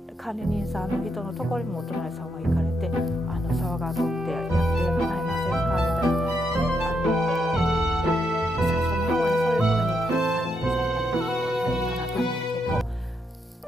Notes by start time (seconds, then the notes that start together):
0.41 E1 E2 E3
0.58 E4
0.75 G4
0.92 B3 E4 G4
1.10 B3
1.27 E4
1.43 B2 B3
1.61 E4
1.78 G4
1.94 B3 E4 G4
2.12 B3
2.28 E4
2.44 E1 E2 E3
2.62 B3
2.78 G4
2.95 B3 E4 G4
3.13 B3
3.30 E4
3.47 B2 B3
3.63 E4
3.81 G4
3.98 B3 E4 G4
4.16 B3
4.33 E4
4.50 E1 E2 E3 B4 G5
4.67 E4
4.76 A5
4.84 G4
5.01 E3 B3 E4 G4 B4 G5
5.18 E5
5.27 B5
5.35 B4
5.52 B1 B2 B3 E5 G5
5.69 E4
5.77 A5
5.87 G4
6.02 E3 B3 E4 G4 B4 D5 G5
6.21 E5
6.28 B5
6.38 B4
6.55 E1 E2 E3 C5 C6
6.62 D5
6.68 E4 C5
6.81 A5
6.89 A4
7.05 E3 A3 E4 A4 B4 G5
7.23 E5
7.40 A4
7.56 E1 E2 A3 A4 F#5
7.74 E4
7.90 A4
8.07 E3 A3 E4 A4 E5
8.41 A4
8.58 E1 E2 E3 B4
8.75 E4
8.92 G4
9.09 E3 B3 E4 G4 B4 G5
9.26 E5
9.59 A1 A2 E5 F#5
9.77 C4
9.86 G5
9.94 E4
10.11 E3 C4 E4 A4 C5 A5
10.29 C5
10.46 A4
10.62 B1 B2 C5 F#5
10.80 B3
10.98 E4
11.14 E3 B3 F#4 B4
11.21 A4
11.28 B4
11.49 F#4
11.65 B1 B2 F#4
11.83 B3
12.00 D#4
12.17 F#3 B3 F#4 B4
12.34 B4
12.51 F#4
12.68 E1 E2 E3 B4 G5